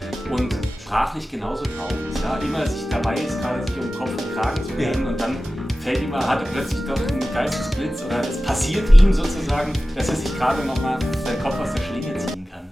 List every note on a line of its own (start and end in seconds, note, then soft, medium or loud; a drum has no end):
0.00 0.14 G3 medium
0.00 0.14 D4 medium
0.00 0.14 D#4 medium
0.00 0.14 F4 medium
0.00 0.14 A4 medium
0.00 0.13 D5 loud
0.00 snare soft
0.13 0.61 A4 medium
0.13 snare loud
0.13 closed hi-hat loud
0.25 0.34 D#2 medium
0.25 0.46 G3 medium
0.25 0.46 D4 medium
0.25 0.46 D#4 medium
0.25 0.47 F4 medium
0.25 0.47 A4 medium
0.37 kick medium
0.37 closed hi-hat medium
0.50 0.60 D#2 medium
0.50 0.63 G3 medium
0.50 0.64 D4 medium
0.50 0.64 D#4 medium
0.50 0.64 F4 medium
0.50 0.64 C5 medium
0.50 kick loud
0.63 kick loud
0.63 crash medium
1.41 1.67 A4 medium
1.65 1.82 D#2 loud
1.65 2.15 A#4 medium
1.65 kick loud
1.65 crash loud
1.78 snare soft
1.90 2.17 D#2 medium
1.90 2.52 G3 medium
1.90 2.52 A#3 medium
1.90 2.52 D4 medium
1.90 2.53 D#4 medium
1.90 2.53 G4 medium
1.90 kick loud
1.90 closed hi-hat medium
2.15 2.33 A#1 medium
2.15 2.63 A4 loud
2.15 snare loud
2.15 closed hi-hat loud
2.28 snare soft
2.40 2.58 D2 medium
2.40 open hi-hat medium
2.65 2.86 G3 medium
2.65 2.87 A#3 medium
2.65 2.87 D4 medium
2.65 2.87 D#4 medium
2.65 3.19 G4 loud
2.65 2.87 A#4 medium
2.65 kick medium
2.65 closed hi-hat medium
2.90 3.08 D#2 medium
2.90 3.63 G3 medium
2.90 3.63 A#3 medium
2.90 3.64 D4 medium
2.90 3.64 D#4 medium
2.90 3.64 A#4 medium
2.90 kick medium
2.90 closed hi-hat medium
3.04 kick loud
3.16 3.69 D5 loud
3.16 snare loud
3.16 closed hi-hat medium
3.29 3.38 A#1 medium
3.42 3.51 A#1 medium
3.42 closed hi-hat medium
3.55 3.63 C2 medium
3.67 3.85 F2 loud
3.67 4.17 A#4 loud
3.67 kick loud
3.67 closed hi-hat medium
3.79 4.00 G3 medium
3.79 4.01 A#3 medium
3.79 4.01 D#4 medium
3.79 4.01 F4 medium
3.79 4.01 G#4 medium
3.79 snare soft
3.93 closed hi-hat medium
4.05 4.14 F2 loud
4.05 4.47 A#3 medium
4.05 4.47 D#4 medium
4.05 4.47 F4 medium
4.05 4.12 G4 loud
4.05 snare soft
4.12 4.50 G#4 loud
4.18 4.65 A#4 loud
4.18 snare loud
4.18 closed hi-hat loud
4.43 4.61 G2 medium
4.43 kick loud
4.43 open hi-hat medium
4.55 5.38 G3 medium
4.55 5.39 A#3 medium
4.55 5.39 D#4 medium
4.55 5.39 F4 medium
4.55 5.39 G4 medium
4.55 kick loud
4.68 4.86 D#2 loud
4.68 5.41 C5 loud
4.68 closed hi-hat medium
4.94 5.11 A#1 medium
4.94 kick medium
4.94 closed hi-hat medium
5.19 snare loud
5.19 closed hi-hat loud
5.32 5.41 F2 loud
5.32 snare soft
5.44 5.53 G#1 medium
5.44 closed hi-hat medium
5.57 5.66 A#1 loud
5.70 5.87 D#2 loud
5.70 kick loud
5.70 closed hi-hat medium
5.83 snare soft
5.94 6.12 D#2 loud
5.94 6.00 F#3 medium
5.94 6.57 A#3 medium
5.94 6.57 D4 loud
5.94 6.57 D#4 medium
5.94 6.57 A#4 loud
5.94 kick loud
5.94 closed hi-hat medium
6.00 6.60 G3 loud
6.20 6.37 A#1 medium
6.20 6.68 A#4 loud
6.20 snare loud
6.20 closed hi-hat loud
6.45 6.62 D2 medium
6.45 open hi-hat medium
6.70 6.91 G3 medium
6.70 6.92 A#3 medium
6.70 6.92 D4 medium
6.70 6.92 D#4 medium
6.70 6.95 A#4 loud
6.70 6.92 A#4 medium
6.70 kick medium
6.70 closed hi-hat loud
6.96 7.14 D#2 medium
6.96 7.68 G3 medium
6.96 7.68 A#3 medium
6.96 7.69 D4 medium
6.96 7.69 D#4 medium
6.96 7.69 A#4 loud
6.96 7.49 D5 loud
6.96 kick medium
6.96 closed hi-hat medium
7.09 kick loud
7.21 snare loud
7.21 closed hi-hat medium
7.34 7.43 A#1 loud
7.46 7.55 G1 loud
7.46 7.75 D#5 loud
7.46 closed hi-hat medium
7.59 7.68 A1 medium
7.72 7.90 D2 medium
7.72 8.00 C5 loud
7.72 kick loud
7.72 closed hi-hat loud
7.85 8.05 F3 medium
7.85 8.05 A#3 medium
7.85 8.06 C4 medium
7.85 8.06 D4 medium
7.85 8.06 A4 medium
7.98 8.25 D5 medium
7.98 closed hi-hat medium
8.10 8.19 D2 loud
8.10 8.51 F3 medium
8.10 8.51 A#3 medium
8.10 8.52 C4 medium
8.10 8.52 D4 medium
8.10 8.52 A4 loud
8.10 snare soft
8.23 8.73 C5 loud
8.23 snare loud
8.23 closed hi-hat loud
8.36 snare soft
8.48 8.65 F2 medium
8.48 kick loud
8.48 closed hi-hat medium
8.61 9.24 F3 medium
8.61 9.24 A#3 medium
8.61 9.24 C4 medium
8.61 9.25 D4 medium
8.61 9.25 G4 medium
8.61 kick loud
8.73 8.91 D2 medium
8.73 9.45 A#4 medium
8.73 closed hi-hat medium
8.99 9.16 A1 medium
8.99 kick medium
8.99 closed hi-hat medium
9.24 9.33 E2 loud
9.24 9.65 E3 medium
9.24 9.66 G#3 medium
9.24 9.66 B3 medium
9.24 9.66 D#4 medium
9.24 9.66 G#4 medium
9.24 snare loud
9.24 closed hi-hat loud
9.37 9.45 E2 medium
9.37 snare soft
9.49 9.58 G#1 medium
9.49 kick medium
9.49 open hi-hat medium
9.62 9.71 A#1 medium
9.75 9.92 D#2 loud
9.75 kick loud
9.75 closed hi-hat loud
9.88 snare soft
9.99 10.27 D#2 medium
9.99 10.62 D#3 loud
9.99 10.62 G3 medium
9.99 10.62 A#3 medium
9.99 10.62 D4 medium
9.99 10.62 G4 loud
9.99 kick medium
9.99 closed hi-hat medium
10.13 snare soft
10.25 10.43 A#1 medium
10.25 10.72 A#4 loud
10.25 snare loud
10.25 closed hi-hat loud
10.50 10.68 D2 loud
10.50 open hi-hat medium
10.75 10.96 D#3 medium
10.75 10.97 G3 medium
10.75 10.97 A#3 medium
10.75 10.97 D4 medium
10.75 10.97 G4 medium
10.75 11.03 A#4 loud
10.75 kick medium
10.75 closed hi-hat medium
11.01 11.18 D#2 medium
11.01 11.73 D#3 medium
11.01 11.73 G3 medium
11.01 11.74 A#3 medium
11.01 11.74 D4 medium
11.01 11.74 G4 medium
11.01 11.53 D5 loud
11.01 kick medium
11.01 closed hi-hat medium
11.13 kick loud
11.25 snare loud
11.25 closed hi-hat medium
11.39 11.48 A#1 medium
11.39 snare soft
11.51 11.60 A#1 medium
11.51 11.78 D#5 loud
11.51 closed hi-hat medium
11.64 11.73 C2 loud
11.77 11.94 F2 loud
11.77 12.02 D5 loud
11.77 kick loud
11.77 closed hi-hat loud
11.89 12.10 F3 medium
11.89 12.10 G#3 medium
11.89 12.10 A#3 medium
11.89 12.10 D#4 medium
11.89 12.10 G4 loud
12.02 12.29 D5 loud
12.02 closed hi-hat medium
12.14 12.23 F2 medium
12.14 12.34 F3 medium
12.14 12.34 G#3 medium
12.14 12.34 A#3 medium
12.14 12.34 D#4 medium
12.14 12.34 G#4 loud
12.27 12.34 D#5 loud
12.27 snare loud
12.27 closed hi-hat loud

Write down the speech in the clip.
und sprachlich genauso drauf ist. Ja? Immer sich dabei ist, gerade sich um Kopf und Kragen zu reden und dann fällt ihm, hat er plötzlich doch einen Geistesblitz oder es passiert ihm sozusagen, dass er sich gerade nochmal seinen Kopf aus der Schlinge ziehen kann.